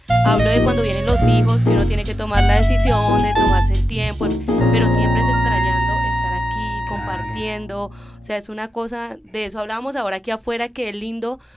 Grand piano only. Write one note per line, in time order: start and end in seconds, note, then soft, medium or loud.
0.26 0.35 D#3 medium
0.26 0.35 G#3 soft
0.26 0.35 C#4 medium
0.26 0.36 G4 medium
0.55 0.64 F3 medium
0.55 0.64 A#3 medium
0.55 0.64 D#4 medium
0.55 0.64 G4 medium
1.21 1.37 F3 soft
1.21 1.37 A#3 medium
1.21 1.37 D#4 soft
1.21 1.37 G#4 medium
1.66 1.76 F3 medium
1.66 1.76 A#3 medium
1.66 1.76 D#4 medium
1.66 1.76 G#4 medium
3.08 3.17 F#3 medium
3.08 3.17 B3 medium
3.08 3.18 E4 medium
3.08 3.18 G#4 medium
3.36 3.46 F#3 medium
3.36 3.46 B3 medium
3.36 3.46 E4 medium
3.36 3.46 G#4 medium
4.20 4.30 E3 medium
4.20 4.30 A3 soft
4.20 4.30 D#4 medium
4.20 4.30 F#4 medium
4.48 4.57 F3 medium
4.48 4.58 A#3 medium
4.48 4.58 D#4 medium
4.48 4.58 G#4 medium
4.58 8.27 A#2 medium
4.58 8.27 F3 medium
4.58 8.29 C4 medium
4.58 8.29 C#4 medium
4.58 8.30 G#4 medium
4.87 8.30 C5 soft
4.95 8.33 D#5 soft
5.03 8.38 G5 soft
5.12 8.42 A#5 soft
5.22 8.47 C#6 soft
5.33 8.53 F6 soft
5.44 8.58 G#6 soft
5.57 8.65 C7 soft